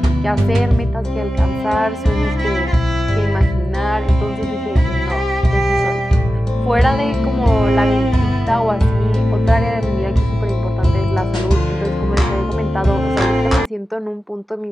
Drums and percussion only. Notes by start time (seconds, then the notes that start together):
0.03 kick, mid tom
0.38 floor tom
0.55 floor tom
0.71 kick
1.39 kick
2.06 kick
2.73 kick
3.41 kick
4.09 kick
4.76 kick
5.43 kick
6.11 kick
6.79 kick
7.46 kick
8.13 kick
8.81 kick
9.49 kick
10.16 kick
10.83 kick
11.33 snare
11.51 kick, crash
12.18 kick, clap
12.85 kick
13.18 clap
13.52 kick, clap